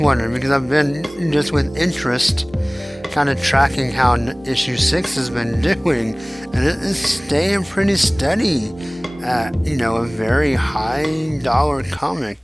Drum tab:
SD |----r-------r---|----r-------r---|----r-------r---|
BD |o-----o--oo---o-|o--o--o---o-----|o-----o--oo---o-|